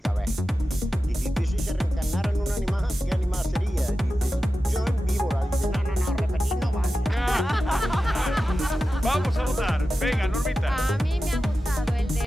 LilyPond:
<<
  \new Staff \with { instrumentName = "Synth arpeggio sound" } { \time 4/4 \key fis \major \tempo 4 = 137 dis'16 cis'16 ais16 fis16 dis16 dis'16 cis'16 ais16 fis16 dis16 dis'16 cis'16 ais16 fis16 dis16 dis'16 | dis'16 cis'16 ais16 fis16 dis16 dis'16 cis'16 ais16 fis16 dis16 dis'16 cis'16 ais16 fis16 dis16 dis'16 | gis'16 fis'16 cis'16 gis16 fis16 gis'16 fis'16 cis'16 gis16 fis16 gis'16 fis'16 cis'16 gis16 fis16 gis'16 | gis'16 fis'16 cis'16 gis16 fis16 gis'16 fis'16 cis'16 gis16 fis16 gis'16 fis'16 cis'16 gis16 fis16 gis'16 |
dis'16 cis'16 ais16 fis16 dis16 dis'16 cis'16 ais16 fis16 dis16 dis'16 cis'16 ais16 fis16 dis16 dis'16 | dis'16 cis'16 ais16 fis16 dis16 dis'16 cis'16 ais16 fis16 dis16 dis'16 cis'16 ais16 fis16 dis16 dis'16 | gis'16 dis'16 b16 gis16 dis16 gis'16 dis'16 b16 gis16 dis16 gis'16 dis'16 b16 gis16 dis16 gis'16 | }
  \new Staff \with { instrumentName = "Analog synth bass" } { \clef bass \time 4/4 \key fis \major r16 fis,,16 fis,,16 fis,16 r16 fis,,16 fis,,16 dis,,16 r16 fis,,16 fis,,16 fis,,16 r16 fis,,16 fis,,16 fis,,16 | r16 fis,,16 fis,,16 fis,16 r16 fis,,16 fis,,16 dis,,16 r16 fis,,16 fis,,16 fis,,16 r16 fis,,16 fis,,16 fis,,16 | r16 cis,16 cis,16 gis,,16 r16 cis,16 cis,16 b,,16 r16 cis,16 cis,16 cis,16 r16 cis,16 cis,16 cis,16 | r16 cis,16 cis,16 gis,,16 r16 cis,16 cis,16 b,,16 r16 cis,16 cis,16 cis,16 r16 cis,16 cis,16 b,,16 |
r16 fis,,16 fis,,16 fis,16 r16 fis,,16 fis,,16 dis,,16 r16 fis,,16 fis,,16 fis,,16 r16 fis,,16 fis,,16 fis,,16 | r16 fis,,16 fis,,16 fis,16 r16 fis,,16 fis,,16 dis,,16 r16 fis,,16 fis,,16 fis,,16 r16 fis,,16 fis,,16 fis,,16 | r16 gis,,16 gis,,16 gis,16 r16 gis,,16 gis,,16 fis,,16 r16 gis,,16 gis,,16 gis,,16 r16 gis,,16 gis,,16 gis,,16 | }
  \new DrumStaff \with { instrumentName = "Drums" } \drummode { \time 4/4 <hh bd>16 hh16 hho16 hh16 <hh bd>16 hh16 hho16 hh16 <hh bd>16 hh16 hho16 hh16 <hh bd>16 hh16 hho16 hh16 | <hh bd>16 hh16 hho16 hh16 <hh bd>16 hh16 hho16 hh16 <hh bd>16 hh16 hho16 hh16 <hh bd>16 hh16 hho16 hh16 | <hh bd>16 hh16 hho16 hh16 <hh bd>16 hh16 hho16 hh16 <hh bd>16 hh16 hho16 hh16 <hh bd>16 hh16 hho16 hh16 | <hh bd>16 hh16 hho16 hh16 <hh bd>16 hh16 hho16 hh16 <hh bd>16 hh16 hho16 hh16 <hh bd>16 hh16 hho16 hh16 |
<hh bd>16 hh16 hho16 hh16 <hh bd>16 hh16 hho16 hh16 <hh bd>16 hh16 hho16 hh16 <hh bd>16 hh16 hho16 hh16 | <hh bd>16 hh16 hho16 hh16 <hh bd>16 hh16 hho16 hh16 <hh bd>16 hh16 hho16 hh16 <hh bd>16 hh16 hho16 hh16 | <hh bd>16 hh16 hho16 hh16 <hh bd>16 hh16 hho16 hh16 <hh bd>16 hh16 hho16 hh16 <hh bd>16 hh16 hho16 hh16 | }
>>